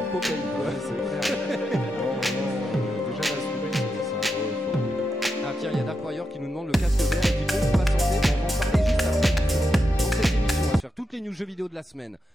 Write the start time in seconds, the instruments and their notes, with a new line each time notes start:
Already playing: string section G3 A#3 D4 A5
0.00 kalimba C5
0.24 kalimba D5, clap
0.37 kalimba D4
0.74 string section D#3 G3 A#4, kalimba G4
0.99 kalimba C5
1.12 kalimba D5
1.24 kalimba D5, clap
1.37 kalimba D4
1.62 kalimba A#4
1.74 kalimba G5, mid tom
1.99 kalimba C5
2.24 kalimba D5, clap
2.37 kalimba D4
2.74 string section C4 C5, kalimba G4, mid tom
2.99 kalimba C5
3.12 kalimba D5
3.24 kalimba D5, clap
3.37 kalimba D4
3.62 kalimba A#4
3.74 kalimba G5, clap, mid tom
3.99 kalimba C5
4.24 kalimba D5, clap
4.37 kalimba D4
4.74 string section A3 F4, kalimba G4, mid tom
4.99 kalimba C5
5.12 kalimba D5
5.24 kalimba D5, clap
5.37 kalimba D4
5.62 kalimba A4
5.74 kalimba G5, mid tom
5.99 kalimba D5
6.74 analog synth bass G1, string section D3 A#3 G4, kalimba G4, finger snap, kick, crash, maracas
6.99 kalimba C5, open hi-hat, maracas
7.12 kalimba D5, finger snap, maracas
7.24 marimba C5, kick, clap, maracas
7.37 kalimba D4
7.49 marimba D5, finger snap, open hi-hat, maracas
7.62 kalimba A#4, mid tom, maracas
7.74 kalimba G5, kick, mid tom, maracas
7.87 finger snap
7.99 kalimba C5, marimba F5, open hi-hat, maracas
8.12 maracas
8.24 kalimba D5, finger snap, kick, clap, maracas
8.37 kalimba D4
8.49 open hi-hat, maracas
8.62 finger snap, maracas
8.74 analog synth bass D#2, kalimba G4, string section G4, marimba D#5, kick, maracas
8.87 clap
8.99 kalimba C5, finger snap, open hi-hat, maracas
9.12 kalimba D5, marimba D5, maracas
9.24 kick, clap, maracas
9.37 kalimba D4, finger snap
9.49 marimba C5, open hi-hat, maracas
9.62 kalimba A#4, maracas
9.74 kalimba G5, finger snap, kick, mid tom, maracas
9.99 analog synth bass A#1, kalimba C5, open hi-hat, maracas
10.12 finger snap, maracas
10.24 kick, clap, maracas
10.37 kalimba D4
10.49 analog synth bass D#2, finger snap, open hi-hat, maracas
10.63 maracas
10.74 analog synth bass C2, string section C3 G3, kalimba G4, kick, maracas